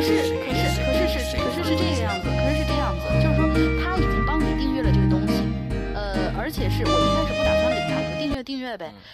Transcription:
Already playing: upright bass F2, violin A#4
0.07 steel-string acoustic guitar F3 C4 D#4 G#4
0.35 violin C5
0.50 upright bass C2, steel-string acoustic guitar F3 C4 D#4 G#4, violin F5
0.77 violin D#5
0.93 steel-string acoustic guitar F3 C4 D#4 G#4
1.36 upright bass F2, steel-string acoustic guitar F3 C4 D#4 G#4, violin D5
1.64 steel-string acoustic guitar C4 D#4 G#4, violin C5
1.81 steel-string acoustic guitar F3 C4 D#4 G#4
2.09 violin F5
2.23 upright bass C2, steel-string acoustic guitar F3 C4 D#4 G#4, violin D#5
2.68 steel-string acoustic guitar F3 C4 D#4 G#4, violin D5
2.97 violin D#5
3.10 upright bass C2, steel-string acoustic guitar C3 G3 A#3 D#4 G4
3.38 steel-string acoustic guitar A#3 D#4 G4, clarinet G4
3.54 steel-string acoustic guitar C3 G3 A#3 D#4 G4, clarinet A#4
3.96 upright bass G1, steel-string acoustic guitar C3 G3 A#3 D#4 G4, clarinet G4
4.40 steel-string acoustic guitar C3 G3 A#3 D#4 G4, clarinet D#4
4.83 upright bass C2, steel-string acoustic guitar C3 G3 A#3 D#4 G4
5.10 steel-string acoustic guitar A#3 D#4 G4
5.27 steel-string acoustic guitar C3 G3 A#3 D#4 G4
5.70 upright bass G1, steel-string acoustic guitar C3 G3 A#3 D#4 G4
6.14 steel-string acoustic guitar C3 G3 A#3 D#4 G4
6.57 upright bass G#1, steel-string acoustic guitar D#3 G3 C4 D#4 G#4
6.84 steel-string acoustic guitar C4 D#4 G#4, violin D5
7.01 steel-string acoustic guitar D#3 G3 C4 D#4 G#4
7.30 violin D#5
7.43 upright bass D#2, steel-string acoustic guitar D#3 G3 C4 D#4 G#4
7.71 violin F5
7.87 steel-string acoustic guitar D#3 G3 C4 D#4 G#4, violin D#5
8.31 upright bass G1, steel-string acoustic guitar D3 F3

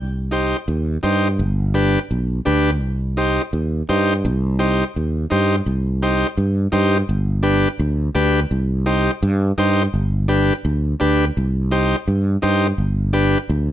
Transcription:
Already playing: fretless electric bass C2
0.31 transistor combo organ D#4 G4 C5
0.68 fretless electric bass D#2
1.03 fretless electric bass G2, transistor combo organ D#4 G4 C5
1.39 fretless electric bass G1
1.74 transistor combo organ D4 G4 B4
2.11 fretless electric bass B1
2.45 fretless electric bass D2, transistor combo organ D4 G4 B4
2.81 fretless electric bass C2
3.17 transistor combo organ D#4 G4 C5
3.53 fretless electric bass D#2
3.89 fretless electric bass G2, transistor combo organ D#4 G4 C5
4.25 fretless electric bass C2
4.59 transistor combo organ D#4 G4 C5
4.96 fretless electric bass D#2
5.30 fretless electric bass G2, transistor combo organ D#4 G4 C5
5.66 fretless electric bass C2
6.02 transistor combo organ D#4 G4 C5
6.37 fretless electric bass G2
6.72 fretless electric bass G2, transistor combo organ D#4 G4 C5
7.09 fretless electric bass G1
7.43 transistor combo organ D4 G4 B4
7.79 fretless electric bass D2
8.15 fretless electric bass D2, transistor combo organ D4 G4 B4
8.51 fretless electric bass C2
8.86 transistor combo organ D#4 G4 C5
9.23 fretless electric bass G2
9.58 fretless electric bass G2, transistor combo organ D#4 G4 C5
9.94 fretless electric bass G1
10.28 transistor combo organ D4 G4 B4
10.65 fretless electric bass D2
11.00 fretless electric bass D2, transistor combo organ D4 G4 B4
11.37 fretless electric bass C2
11.71 transistor combo organ D#4 G4 C5
12.08 fretless electric bass G2
12.42 fretless electric bass G2, transistor combo organ D#4 G4 C5
12.78 fretless electric bass G1
13.13 transistor combo organ D4 G4 B4
13.49 fretless electric bass D2

